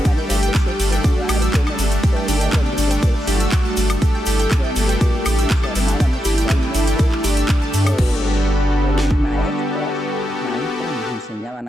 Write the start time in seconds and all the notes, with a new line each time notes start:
Already playing: G3
0.05 A3 D4 G4 A4 G5, kick, closed hi-hat, ride, shaker
0.18 G5 G6
0.30 G1 G4 G5, open hi-hat, ride, shaker
0.43 G5 G6, closed hi-hat, shaker
0.54 D6, kick, clap, closed hi-hat, ride, shaker
0.68 G5 G6
0.80 G1 G3 A3 D4 A4, open hi-hat, ride, shaker
0.92 G5 G6, closed hi-hat, shaker
1.04 F#4 D6, kick, closed hi-hat, ride, shaker
1.29 A1 G4 G5, open hi-hat, ride, high woodblock, shaker
1.42 E6, closed hi-hat, shaker
1.54 D6, kick, clap, closed hi-hat, ride, shaker
1.67 A5 A6, high woodblock
1.79 G1, open hi-hat, ride, shaker
1.92 closed hi-hat, shaker
2.03 A3 D4 G4 A4 G5, kick, closed hi-hat, ride, shaker
2.16 G5 G6
2.28 G1 D4 G4 G5, open hi-hat, ride, shaker
2.41 G5 G6, closed hi-hat, shaker
2.53 D6, kick, clap, closed hi-hat, ride, shaker
2.66 G5 G6
2.78 G1 G3 A3 D4 A4, open hi-hat, ride, shaker
2.91 G5 G6, closed hi-hat, shaker
3.02 D6, kick, closed hi-hat, ride, shaker
3.27 G1 F#4 G4 G5, open hi-hat, ride, shaker
3.40 E6, closed hi-hat, shaker
3.52 D6, kick, clap, closed hi-hat, ride, shaker
3.65 A5 A6
3.77 G1, open hi-hat, ride, shaker
3.90 closed hi-hat, high woodblock, shaker
4.02 A3 D4 E4 G4 A4 G5, kick, closed hi-hat, ride, shaker
4.15 G5 G6
4.26 G1 G4 G5, open hi-hat, ride, shaker
4.39 G5 G6, closed hi-hat, shaker
4.51 D6, kick, clap, closed hi-hat, ride, shaker
4.64 G5 G6
4.76 G1 A3 D4 G4 A4, open hi-hat, ride, shaker
4.89 G5 G6, closed hi-hat, shaker
5.01 G4 D6, kick, closed hi-hat, ride, shaker
5.25 A1 G4 G5, open hi-hat, ride, high woodblock, shaker
5.38 E6, closed hi-hat, shaker
5.50 D6, kick, clap, closed hi-hat, ride, shaker
5.63 A5 A6, high woodblock
5.75 G1, open hi-hat, ride, shaker
5.88 closed hi-hat, shaker
6.00 A3 D4 G4 A4 G5, kick, closed hi-hat, ride, shaker
6.13 G5 G6
6.25 G1 E4 G4 G5, open hi-hat, ride, shaker
6.38 G5 G6, closed hi-hat, shaker
6.49 D6, kick, clap, closed hi-hat, ride, shaker
6.63 G5 G6
6.74 G1 A3 D4 G4 A4, open hi-hat, ride, shaker
6.87 G5 G6, closed hi-hat, shaker
6.98 D6, kick, closed hi-hat, ride, shaker
7.12 clap
7.24 G1 D4 G4 G5, open hi-hat, ride, shaker
7.37 E6, closed hi-hat, shaker
7.49 D6, kick, clap, closed hi-hat, ride, shaker
7.62 A5 A6
7.74 G2, open hi-hat, ride, shaker
7.87 closed hi-hat, high woodblock, shaker
7.98 G1 G3 B3 D4 F#4 G4 A4 B4 F#5, kick, crash
8.98 snare
9.11 kick